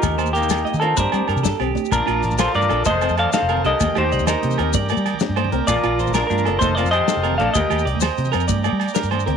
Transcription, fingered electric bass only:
\new Staff \with { instrumentName = "Fingered electric bass" } { \clef bass \time 12/8 \key bes \major \tempo 4. = 128 ees,2 r16 ees8. g,16 r16 g16 r16 g,16 c16 g,16 r16 ces,8 r8 | bes,,16 r16 bes,,8 a,,16 bes,,8 r16 g,8 bes,,8 f,,8. f,8 r8 f,,8. c,16 r16 | ees,16 r16 ees,8 c,16 ees,8 r16 c8 ees,8 g,8. g8 r8 g,8. c,16 r16 | bes,,16 r16 bes,,8 a,,16 bes,,8 r16 g,8 ges,,8 f,,8. f,8 r8 f,,8. bes,,16 r16 |
ees,16 r16 ees,8 c,16 ees,8 r16 c8 f,8 g,8. g8 r8 g,8. d,16 r16 | }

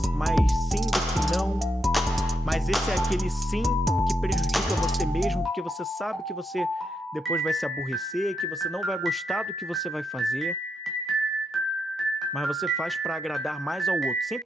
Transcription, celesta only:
\new Staff \with { instrumentName = "Celesta" } { \time 4/4 \key e \phrygian \tempo 4 = 133 b''8 a''4 g''4 a''8 g''8 f''8 | b''8 a''4 g''4 a''8 b''4 | b''8 a''4 g''4 a''8 g''8 f''8 | b''8 a''4 g''4 a''8 b''4 |
b'''8 a'''4 g'''4 a'''8 g'''8 f'''8 | b'''8 a'''4 g'''4 a'''8 b'''4 | b'''8 a'''4 g'''4 a'''8 g'''8 f'''8 | b'''8 a'''4 g'''4 a'''8 b'''4 | }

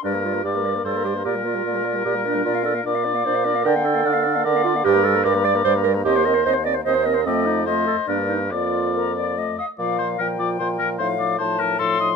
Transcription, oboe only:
\new Staff \with { instrumentName = "Oboe" } { \time 3/4 \key g \minor \tempo 4 = 150 bes'4 d''4 c''4 | bes'2.~ | bes'4 d''2 | g''4 f''4 d''4 |
\key bes \major bes'4 d''2 | c''4. r8 ees''4 | d''4 c''4 bes'4 | d''2~ d''8 ees''8 |
d''8 c''8 bes'8 d''8 c''8 bes'8 | c''8 d''8 c''8 bes'8 a'8 ees''8 | }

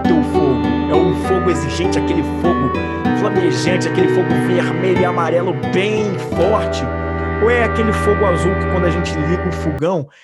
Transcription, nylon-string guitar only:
\new Staff \with { instrumentName = "Nylon-string guitar" } { \time 5/4 \key e \minor \tempo 4 = 92 b8 fis'8 b8 fis'8 b4 g'4 b8 b'8 | b8 fis'8 b8 fis'8 b4 a'4 b8 a'8 | <e' g' b' e''>1~ <e' g' b' e''>4 | }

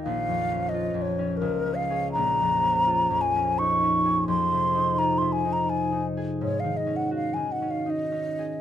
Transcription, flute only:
\new Staff \with { instrumentName = "Flute" } { \time 3/4 \key bes \minor \tempo 4 = 84 f''4 ees''8 des''8 bes'8 f''8 | bes''4. aes''8 des'''4 | c'''4 bes''16 c'''16 aes''16 bes''16 aes''8 r8 | des''16 f''16 ees''16 ges''16 f''16 aes''16 ges''16 f''16 ees''4 | }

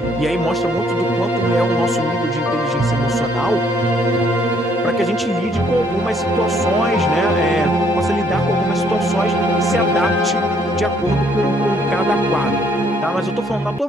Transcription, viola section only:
\new Staff \with { instrumentName = "Viola section" } { \time 4/4 \key f \mixolydian \tempo 4 = 87 <bes f'>1 | <bes f'>1 | <aes f'>1 | <aes f'>1 |
<gis eis'>1 | }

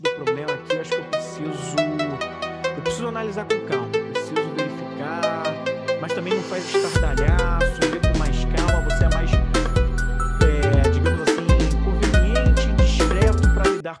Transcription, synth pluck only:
\new Staff \with { instrumentName = "Synth pluck" } { \time 4/4 \key e \minor \tempo 4 = 139 b'8 a'8 b'8 c''8 b'8 dis''4. | e''8 e''8 dis''8 dis''8 c''8 b'4. | a'8 g'8 a'8 b'8 a'8 c''4. | dis''8 dis''8 c''8 c''8 b'8 a'4 g'8 |
b'8 a'8 b'8 c''8 b'8 dis''4. | e''8 e''8 dis''8 dis''8 c''8 b'4. | a'8 g'8 a'8 b'8 a'8 c''4. | dis''8 dis''8 c''8 c''8 b'8 a'4 g'8 | }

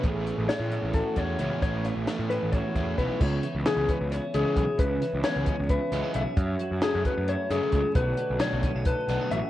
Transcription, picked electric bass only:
\new Staff \with { instrumentName = "Picked electric bass" } { \clef bass \time 7/8 \key cis \phrygian \tempo 4 = 133 a,,8. a,,16 r16 a,8 a,,8 r16 e,8 cis,16 r16 | a,,8. a,,16 r16 a,8 a,,8 r16 e,8 b,,16 r16 | cis,8 r16 cis,16 r16 cis,16 r16 cis,8 r16 cis,16 r16 b,,16 r16 | cis,8 r16 cis,16 r16 cis,16 r16 cis,8 r16 cis,16 r16 b,,16 r16 |
fis,8 r16 fis,16 r16 fis,16 r16 fis,8 r16 fis,16 r16 cis,16 r16 | b,,8 r16 b,,16 r16 b,,16 r16 b,,8 r16 b,,16 r16 a,,16 r16 | }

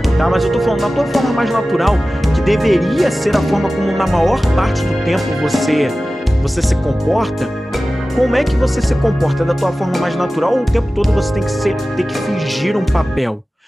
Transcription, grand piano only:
<<
  \new Staff \with { instrumentName = "Grand piano" } { \time 6/8 \key aes \major \tempo 4. = 55 <bes des' f' aes' bes'>4 r8 <bes des' f' aes' des''>4 r8 | <aes c' ees' aes' ces'' c''>4 r8 <bes des' ees' g' bes'>4 r8 | <c' ees' f' aes' ces'' c''>4 r8 <c' ees' f' aes' ees''>4 r8 | <aes c' ees' aes' c''>4 r8 <c' ees' ges' aes' ces'' c''>4 r8 |
<aes des' ees' f' aes' des''>4 r8 <aes des' ees' f' aes' ees''>4 r8 | <aes c' ees' aes' bes' c''>4 r8 <aes c' ees' aes' c''>4 r8 | }
  \new Staff \with { instrumentName = "Grand piano" } { \clef bass \time 6/8 \key aes \major bes,4. r4. | ees4. ees4. | aes,4. r4. | aes,4. c4. |
des4. r4. | aes,4. r4. | }
>>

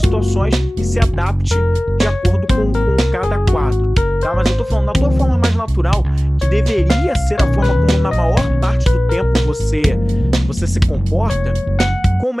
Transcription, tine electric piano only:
<<
  \new Staff \with { instrumentName = "Tine electric piano" } { \time 5/4 \key ges \lydian \tempo 4 = 122 ges'2~ ges'8 r8 bes'4 des''4 | c''8 bes'4 aes'8 ges'4 bes'8 c''4.~ | c''4 r2 des''4 f''4 | des''8 ces''4 ees''8 des''4 ces''8 bes'4.~ |
bes'4 r2 des''4 ges''4 | }
  \new Staff \with { instrumentName = "Tine electric piano" } { \clef bass \time 5/4 \key ges \lydian <aes bes f'>8 r4 <f aes bes>8 r2. | <ges bes c'>8 r1 r8 | <ees f c'>8 r1 r8 | <bes, ees des'>4. r8 <ees bes des'>8 r2 r8 |
<f aes bes>1~ <f aes bes>4 | }
>>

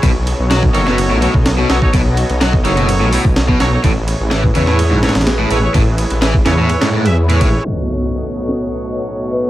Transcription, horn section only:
\new Staff \with { instrumentName = "Horn section" } { \time 4/4 \key b \mixolydian \tempo 4 = 126 r4. <dis' fis' a' cis''>4 <dis' fis' a' cis''>16 r8. <dis' fis' a' cis''>16 <dis' fis' a' cis''>16 | r4. <dis' fis' a' cis''>4 <dis' fis' a' cis''>16 r8. <dis' fis' a' cis''>16 <dis' fis' a' cis''>16 | r4. <e' gis' b' cis''>4 <e' gis' b' cis''>16 r8. <e' gis' b' cis''>16 <e' gis' b' cis''>16 | r4. <e' gis' b' cis''>4 r16 <e' gis' b' e''>16 r16 <e' gis' b' cis''>8. |
<b, a dis' fis' cis''>1 | }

